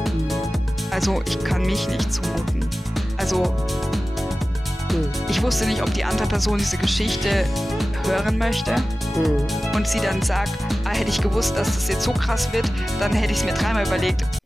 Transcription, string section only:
0, 0, Header, 1, 2, 480
1, 0, Start_track
1, 0, Key_signature, 3, "major"
1, 0, Tempo, 483871
1, 1498, Time_signature, 4, 2, 24, 8
1, 14274, End_track
2, 0, Start_track
2, 0, Title_t, "String section"
2, 0, Program_c, 0, 48
2, 0, Note_on_c, 0, 57, 77
2, 0, Note_on_c, 0, 61, 83
2, 0, Note_on_c, 0, 80, 93
2, 1478, Note_off_c, 0, 80, 0
2, 3141, Note_off_c, 0, 61, 0
2, 3177, Note_on_c, 0, 64, 83
2, 3179, Note_on_c, 0, 78, 92
2, 7217, Note_off_c, 0, 57, 0
2, 7218, Note_off_c, 0, 64, 0
2, 7219, Note_off_c, 0, 78, 0
2, 7256, Note_on_c, 0, 57, 76
2, 7256, Note_on_c, 0, 61, 84
2, 7256, Note_on_c, 0, 80, 93
2, 9158, Note_off_c, 0, 57, 0
2, 9180, Note_on_c, 0, 71, 81
2, 10821, Note_off_c, 0, 61, 0
2, 10821, Note_off_c, 0, 80, 0
2, 10842, Note_off_c, 0, 71, 0
2, 10858, Note_on_c, 0, 64, 85
2, 10859, Note_on_c, 0, 57, 79
2, 10859, Note_on_c, 0, 78, 94
2, 14274, Note_off_c, 0, 57, 0
2, 14274, Note_off_c, 0, 64, 0
2, 14274, Note_off_c, 0, 78, 0
2, 14274, End_track
0, 0, End_of_file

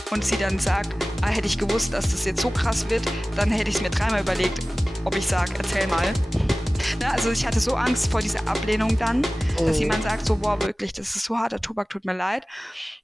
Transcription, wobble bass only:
0, 0, Header, 1, 2, 480
1, 0, Start_track
1, 0, Key_signature, 0, "minor"
1, 0, Tempo, 342857
1, 932, Time_signature, 4, 2, 24, 8
1, 14937, End_track
2, 0, Start_track
2, 0, Title_t, "Wobble bass"
2, 0, Program_c, 0, 39
2, 213, Note_on_c, 0, 36, 105
2, 913, Note_off_c, 0, 36, 0
2, 933, Note_on_c, 0, 33, 98
2, 1393, Note_off_c, 0, 33, 0
2, 1413, Note_on_c, 0, 33, 98
2, 1633, Note_off_c, 0, 33, 0
2, 1653, Note_on_c, 0, 33, 98
2, 2113, Note_off_c, 0, 33, 0
2, 2133, Note_on_c, 0, 28, 101
2, 2833, Note_off_c, 0, 28, 0
2, 2853, Note_on_c, 0, 33, 96
2, 4753, Note_off_c, 0, 33, 0
2, 4772, Note_on_c, 0, 33, 100
2, 5233, Note_off_c, 0, 33, 0
2, 5252, Note_on_c, 0, 33, 95
2, 5473, Note_off_c, 0, 33, 0
2, 5492, Note_on_c, 0, 33, 97
2, 5953, Note_off_c, 0, 33, 0
2, 5972, Note_on_c, 0, 28, 103
2, 6673, Note_off_c, 0, 28, 0
2, 6692, Note_on_c, 0, 33, 97
2, 7393, Note_off_c, 0, 33, 0
2, 7412, Note_on_c, 0, 35, 98
2, 8593, Note_off_c, 0, 35, 0
2, 8612, Note_on_c, 0, 33, 94
2, 9073, Note_off_c, 0, 33, 0
2, 9092, Note_on_c, 0, 33, 94
2, 9313, Note_off_c, 0, 33, 0
2, 9332, Note_on_c, 0, 33, 99
2, 9793, Note_off_c, 0, 33, 0
2, 9812, Note_on_c, 0, 28, 100
2, 10513, Note_off_c, 0, 28, 0
2, 10531, Note_on_c, 0, 33, 97
2, 12432, Note_off_c, 0, 33, 0
2, 12451, Note_on_c, 0, 33, 96
2, 12912, Note_off_c, 0, 33, 0
2, 12932, Note_on_c, 0, 33, 96
2, 13153, Note_off_c, 0, 33, 0
2, 13172, Note_on_c, 0, 33, 95
2, 13633, Note_off_c, 0, 33, 0
2, 13652, Note_on_c, 0, 28, 102
2, 14353, Note_off_c, 0, 28, 0
2, 14372, Note_on_c, 0, 33, 98
2, 14593, Note_off_c, 0, 33, 0
2, 14612, Note_on_c, 0, 33, 99
2, 14937, Note_off_c, 0, 33, 0
2, 14937, End_track
0, 0, End_of_file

